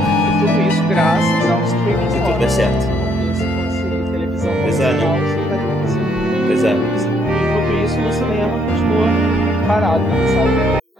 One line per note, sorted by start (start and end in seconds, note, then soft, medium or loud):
0.00 0.47 G#2 medium
0.00 1.42 E3 medium
0.00 0.94 D4 medium
0.00 0.46 G#5 medium
0.47 0.91 B3 soft
0.47 0.91 E4 soft
0.47 0.92 D5 soft
0.47 0.55 E5 medium
0.70 0.78 B5 medium
0.94 1.41 A2 medium
0.94 1.38 A3 soft
0.94 1.45 C4 medium
0.94 1.38 E4 soft
0.94 1.39 C5 soft
0.94 1.17 A5 medium
1.18 1.40 C6 medium
1.40 1.88 A#2 medium
1.40 1.86 F3 soft
1.40 2.42 F3 medium
1.40 1.93 A#3 medium
1.40 1.86 D4 soft
1.40 1.86 A#4 soft
1.40 1.48 D5 medium
1.66 1.91 A#4 medium
1.89 2.37 C2 medium
1.89 2.34 F3 soft
1.89 2.42 A3 soft
1.89 2.35 F4 soft
1.89 2.35 A4 soft
1.89 2.15 C5 medium
2.13 2.38 F5 medium
2.38 2.87 C2 soft
2.38 2.85 G3 soft
2.38 2.89 G3 soft
2.38 2.89 A#3 soft
2.38 2.85 C4 soft
2.38 2.85 A#4 soft
2.38 2.66 D5 medium
2.64 2.88 E5 medium
2.88 3.38 F2 soft
2.88 4.17 F3 soft
2.88 4.17 A3 medium
2.88 3.41 E5 medium
3.39 3.86 F3 soft
3.39 3.86 C4 soft
3.39 3.86 A4 soft
3.39 3.90 F5 soft
3.90 4.36 F3 soft
3.90 4.36 C4 soft
3.90 4.36 A4 soft
4.40 5.81 G2 soft
4.40 5.33 D4 medium
4.40 4.74 A#4 medium
4.40 4.85 D5 soft
4.57 4.82 D3 soft
4.72 4.98 A#3 soft
4.78 5.13 A4 medium
4.89 5.14 D3 soft
4.89 5.85 D5 soft
5.05 5.30 G4 soft
5.13 5.36 G4 medium
5.21 5.46 A#4 soft
5.36 5.85 A#3 soft
5.36 5.45 D#4 medium
5.36 5.62 G4 soft
5.52 5.78 A#3 soft
5.61 5.69 F4 soft
5.68 5.84 D3 soft
5.83 6.77 A2 soft
5.83 6.34 A3 medium
5.83 7.01 F#4 medium
5.83 6.10 A4 soft
6.00 6.26 F#3 soft
6.08 6.34 B4 soft
6.17 6.42 A3 soft
6.32 6.58 C4 soft
6.32 6.80 C4 medium
6.32 6.58 C5 soft
6.48 6.73 F#4 soft
6.57 7.26 D5 soft
6.64 6.80 A4 soft
6.79 7.25 A#2 soft
6.79 7.26 D4 medium
6.95 7.20 G3 soft
7.11 7.25 D4 soft
7.11 7.25 G4 soft
7.26 8.63 D#2 soft
7.26 7.77 D#4 medium
7.26 7.59 G4 medium
7.26 8.65 D#5 soft
7.42 7.68 A#2 soft
7.58 7.83 A#3 soft
7.58 7.96 F4 medium
7.74 10.12 A#3 medium
7.74 7.99 D#4 soft
7.90 8.15 G4 soft
7.98 8.19 D#4 medium
8.05 8.30 A#4 soft
8.20 8.28 C4 medium
8.20 8.46 G4 soft
8.38 8.62 D#4 soft
8.44 8.52 C#4 soft
8.52 8.68 A#3 soft
8.67 9.60 F2 medium
8.67 9.83 D4 medium
8.67 8.76 F5 soft
8.84 9.09 F3 soft
8.91 9.61 F5 soft
9.01 9.25 G#3 soft
9.16 9.41 D4 soft
9.32 9.57 G#4 soft
9.47 9.63 D4 soft
9.63 10.08 G2 medium
9.63 9.71 D#5 medium
9.81 10.04 A#3 soft
9.87 10.56 D5 soft
9.95 10.09 D#4 soft
9.95 10.09 G4 soft
10.10 10.80 C2 medium
10.10 10.59 C4 medium
10.10 10.47 A#4 medium
10.26 10.51 G2 soft
10.42 10.67 C4 soft
10.46 10.80 A4 medium
10.57 10.80 D#4 soft
10.57 10.80 D#4 medium
10.57 10.80 C5 medium
10.73 10.80 G4 medium